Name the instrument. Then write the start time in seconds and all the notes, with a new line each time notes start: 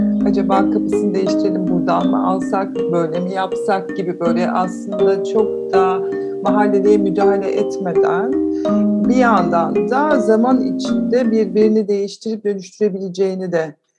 kalimba
Already playing: G#3 D5
0.21 C4
0.52 C5
0.57 D#4
0.92 G#4
1.26 D#4 D#5
1.67 C4
2.01 C4 D5
2.42 D4
2.75 A#4
3.15 C5
3.52 A#4
3.89 D4
4.25 A#3 C5
4.64 D4
4.92 D#5
4.99 G4 D5
5.39 A#4
5.73 G4 F5
6.12 D4
6.46 C4 D#5
6.85 D#4
7.21 G4 G5
7.57 C5
7.95 G4
8.32 D#4
8.65 G#3 D#5
9.04 C4
9.37 F4 F5
9.75 G#4
10.11 F4 D#5
10.51 C4
10.85 A#3 D5
11.24 D4
11.62 F4